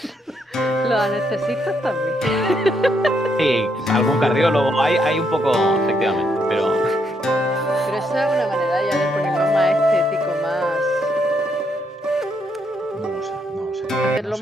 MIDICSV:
0, 0, Header, 1, 5, 480
1, 0, Start_track
1, 0, Tempo, 837989
1, 324, Time_signature, 2, 2, 24, 8
1, 5597, Tempo, 829876
1, 8144, End_track
2, 0, Start_track
2, 0, Title_t, "Hammered dulcimer"
2, 0, Program_c, 0, 15
2, 328, Note_on_c, 0, 72, 57
2, 565, Note_on_c, 0, 74, 57
2, 811, Note_off_c, 0, 74, 0
2, 813, Note_on_c, 0, 74, 59
2, 1049, Note_off_c, 0, 72, 0
2, 1051, Note_on_c, 0, 72, 56
2, 1285, Note_on_c, 0, 69, 62
2, 1404, Note_on_c, 0, 67, 56
2, 1753, Note_off_c, 0, 72, 0
2, 1756, Note_on_c, 0, 72, 68
2, 2223, Note_off_c, 0, 74, 0
2, 2228, Note_off_c, 0, 69, 0
2, 2231, Note_on_c, 0, 69, 66
2, 2701, Note_off_c, 0, 72, 0
2, 2703, Note_on_c, 0, 72, 61
2, 2900, Note_off_c, 0, 72, 0
2, 2902, Note_on_c, 0, 72, 42
2, 2935, Note_off_c, 0, 69, 0
2, 2937, Note_on_c, 0, 69, 54
2, 3182, Note_off_c, 0, 67, 0
2, 3184, Note_on_c, 0, 67, 60
2, 3510, Note_on_c, 0, 64, 49
2, 3668, Note_off_c, 0, 69, 0
2, 3671, Note_on_c, 0, 69, 58
2, 3716, Note_off_c, 0, 69, 0
2, 3718, Note_on_c, 0, 69, 39
2, 3750, Note_off_c, 0, 69, 0
2, 3753, Note_on_c, 0, 69, 51
2, 3806, Note_off_c, 0, 69, 0
2, 3808, Note_on_c, 0, 69, 44
2, 3858, Note_off_c, 0, 69, 0
2, 3860, Note_on_c, 0, 69, 52
2, 3894, Note_off_c, 0, 69, 0
2, 3896, Note_on_c, 0, 69, 43
2, 3930, Note_off_c, 0, 69, 0
2, 3932, Note_on_c, 0, 69, 44
2, 3972, Note_off_c, 0, 69, 0
2, 3974, Note_on_c, 0, 69, 39
2, 4122, Note_on_c, 0, 74, 48
2, 4164, Note_off_c, 0, 72, 0
2, 4166, Note_on_c, 0, 72, 65
2, 4404, Note_off_c, 0, 74, 0
2, 4407, Note_on_c, 0, 74, 59
2, 4639, Note_off_c, 0, 74, 0
2, 4641, Note_on_c, 0, 74, 61
2, 4884, Note_off_c, 0, 72, 0
2, 4886, Note_on_c, 0, 72, 66
2, 4981, Note_off_c, 0, 67, 0
2, 5123, Note_off_c, 0, 74, 0
2, 5125, Note_on_c, 0, 74, 74
2, 5364, Note_on_c, 0, 76, 70
2, 5500, Note_off_c, 0, 64, 0
2, 5604, Note_off_c, 0, 76, 0
2, 5606, Note_on_c, 0, 76, 67
2, 5649, Note_off_c, 0, 69, 0
2, 5847, Note_off_c, 0, 74, 0
2, 5849, Note_on_c, 0, 74, 64
2, 6083, Note_off_c, 0, 72, 0
2, 6086, Note_on_c, 0, 72, 68
2, 6318, Note_off_c, 0, 74, 0
2, 6320, Note_on_c, 0, 74, 68
2, 6362, Note_off_c, 0, 74, 0
2, 6364, Note_on_c, 0, 74, 45
2, 6401, Note_off_c, 0, 74, 0
2, 6403, Note_on_c, 0, 74, 51
2, 6448, Note_off_c, 0, 74, 0
2, 6450, Note_on_c, 0, 74, 44
2, 6485, Note_off_c, 0, 74, 0
2, 6487, Note_on_c, 0, 74, 49
2, 6530, Note_off_c, 0, 74, 0
2, 6532, Note_on_c, 0, 74, 46
2, 6568, Note_off_c, 0, 74, 0
2, 6570, Note_on_c, 0, 74, 50
2, 6611, Note_off_c, 0, 74, 0
2, 6613, Note_on_c, 0, 74, 44
2, 6651, Note_off_c, 0, 74, 0
2, 6654, Note_on_c, 0, 74, 54
2, 6907, Note_off_c, 0, 74, 0
2, 6910, Note_on_c, 0, 74, 60
2, 6932, Note_off_c, 0, 76, 0
2, 7487, Note_on_c, 0, 67, 63
2, 7613, Note_off_c, 0, 72, 0
2, 7948, Note_off_c, 0, 74, 0
2, 7951, Note_on_c, 0, 74, 48
2, 7998, Note_on_c, 0, 72, 66
2, 8144, Note_off_c, 0, 67, 0
2, 8144, Note_off_c, 0, 72, 0
2, 8144, Note_off_c, 0, 74, 0
2, 8144, End_track
3, 0, Start_track
3, 0, Title_t, "Xiao"
3, 0, Program_c, 1, 77
3, 314, Note_on_c, 1, 72, 67
3, 559, Note_on_c, 1, 74, 72
3, 568, Note_off_c, 1, 72, 0
3, 797, Note_off_c, 1, 74, 0
3, 800, Note_on_c, 1, 74, 67
3, 1026, Note_off_c, 1, 74, 0
3, 1040, Note_on_c, 1, 72, 71
3, 1286, Note_on_c, 1, 69, 69
3, 1294, Note_off_c, 1, 72, 0
3, 1396, Note_on_c, 1, 67, 71
3, 1405, Note_off_c, 1, 69, 0
3, 1517, Note_off_c, 1, 67, 0
3, 1520, Note_on_c, 1, 67, 69
3, 1773, Note_on_c, 1, 72, 74
3, 1782, Note_off_c, 1, 67, 0
3, 2122, Note_off_c, 1, 72, 0
3, 2258, Note_on_c, 1, 69, 69
3, 2490, Note_on_c, 1, 72, 78
3, 2498, Note_off_c, 1, 69, 0
3, 2719, Note_off_c, 1, 72, 0
3, 2722, Note_on_c, 1, 72, 77
3, 2938, Note_off_c, 1, 72, 0
3, 2955, Note_on_c, 1, 69, 72
3, 3192, Note_on_c, 1, 67, 73
3, 3201, Note_off_c, 1, 69, 0
3, 3301, Note_on_c, 1, 64, 65
3, 3310, Note_off_c, 1, 67, 0
3, 3420, Note_off_c, 1, 64, 0
3, 3424, Note_on_c, 1, 64, 63
3, 3449, Note_on_c, 1, 67, 50
3, 3458, Note_off_c, 1, 64, 0
3, 3499, Note_on_c, 1, 64, 63
3, 3507, Note_off_c, 1, 67, 0
3, 3645, Note_on_c, 1, 69, 68
3, 3654, Note_off_c, 1, 64, 0
3, 4023, Note_off_c, 1, 69, 0
3, 4144, Note_on_c, 1, 72, 77
3, 4376, Note_off_c, 1, 72, 0
3, 4386, Note_on_c, 1, 74, 80
3, 4536, Note_off_c, 1, 74, 0
3, 4539, Note_on_c, 1, 84, 31
3, 4551, Note_off_c, 1, 84, 0
3, 4552, Note_on_c, 1, 81, 35
3, 4564, Note_off_c, 1, 81, 0
3, 4567, Note_on_c, 1, 79, 37
3, 4589, Note_off_c, 1, 79, 0
3, 4592, Note_on_c, 1, 76, 42
3, 4627, Note_off_c, 1, 76, 0
3, 4630, Note_on_c, 1, 74, 83
3, 4858, Note_off_c, 1, 74, 0
3, 4877, Note_on_c, 1, 72, 74
3, 5124, Note_on_c, 1, 74, 78
3, 5133, Note_off_c, 1, 72, 0
3, 5294, Note_on_c, 1, 79, 68
3, 5302, Note_off_c, 1, 74, 0
3, 5364, Note_on_c, 1, 76, 79
3, 5373, Note_off_c, 1, 79, 0
3, 5601, Note_off_c, 1, 76, 0
3, 5616, Note_on_c, 1, 76, 86
3, 5794, Note_off_c, 1, 76, 0
3, 5794, Note_on_c, 1, 76, 68
3, 5860, Note_on_c, 1, 74, 81
3, 5869, Note_off_c, 1, 76, 0
3, 6024, Note_off_c, 1, 74, 0
3, 6024, Note_on_c, 1, 74, 71
3, 6089, Note_on_c, 1, 72, 84
3, 6098, Note_off_c, 1, 74, 0
3, 6318, Note_on_c, 1, 74, 85
3, 6327, Note_off_c, 1, 72, 0
3, 6757, Note_off_c, 1, 74, 0
3, 6903, Note_on_c, 1, 74, 75
3, 7016, Note_on_c, 1, 67, 49
3, 7025, Note_off_c, 1, 74, 0
3, 7063, Note_on_c, 1, 69, 57
3, 7072, Note_off_c, 1, 67, 0
3, 7121, Note_on_c, 1, 67, 53
3, 7130, Note_off_c, 1, 69, 0
3, 7171, Note_on_c, 1, 69, 55
3, 7180, Note_off_c, 1, 67, 0
3, 7226, Note_on_c, 1, 67, 52
3, 7235, Note_off_c, 1, 69, 0
3, 7261, Note_on_c, 1, 69, 58
3, 7269, Note_off_c, 1, 67, 0
3, 7315, Note_on_c, 1, 67, 55
3, 7324, Note_off_c, 1, 69, 0
3, 7347, Note_on_c, 1, 69, 57
3, 7356, Note_off_c, 1, 67, 0
3, 7412, Note_on_c, 1, 67, 47
3, 7420, Note_off_c, 1, 69, 0
3, 7450, Note_on_c, 1, 69, 50
3, 7458, Note_off_c, 1, 67, 0
3, 7502, Note_on_c, 1, 67, 59
3, 7511, Note_off_c, 1, 69, 0
3, 7761, Note_off_c, 1, 67, 0
3, 8016, Note_on_c, 1, 72, 73
3, 8144, Note_off_c, 1, 72, 0
3, 8144, End_track
4, 0, Start_track
4, 0, Title_t, "Cello"
4, 0, Program_c, 2, 42
4, 7996, Note_on_c, 2, 48, 77
4, 8144, Note_off_c, 2, 48, 0
4, 8144, End_track
5, 0, Start_track
5, 0, Title_t, "Guzheng"
5, 0, Program_c, 3, 107
5, 308, Note_on_c, 3, 48, 46
5, 1268, Note_on_c, 3, 45, 47
5, 1278, Note_off_c, 3, 48, 0
5, 2207, Note_off_c, 3, 45, 0
5, 2214, Note_on_c, 3, 45, 50
5, 3170, Note_on_c, 3, 55, 48
5, 3660, Note_off_c, 3, 45, 0
5, 4143, Note_on_c, 3, 48, 48
5, 4632, Note_off_c, 3, 55, 0
5, 5106, Note_on_c, 3, 50, 49
5, 5112, Note_off_c, 3, 48, 0
5, 6541, Note_off_c, 3, 50, 0
5, 7982, Note_on_c, 3, 48, 50
5, 8144, Note_off_c, 3, 48, 0
5, 8144, End_track
0, 0, End_of_file